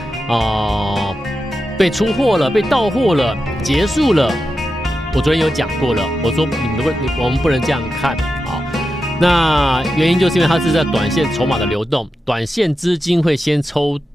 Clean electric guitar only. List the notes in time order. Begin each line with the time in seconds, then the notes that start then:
Already playing: D#4
0.13 F4
0.40 D#4
0.96 C#4
1.25 C4
1.52 D#4
2.07 F4
2.35 G4
2.63 D#4
3.18 C#4
3.46 C4
3.74 D#4
4.29 C#4
4.57 D#4
4.85 F4
5.41 D#4
5.69 D#4
5.97 D#4
6.52 C#4
6.80 D#4
7.08 F4
7.63 D#4
7.91 D#4
8.19 F4
8.74 C#4
9.02 D#4
9.30 F4
9.86 C#4
10.14 C#4
10.41 F4
10.96 C#4
11.24 D#4
11.52 F4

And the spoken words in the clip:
啊、被出货了，被到货了，结束了？我昨天有讲过了，我说你们不，你我们不能这样看啊。那原因就是因为它是在短线筹码的流动，短线资金会先抽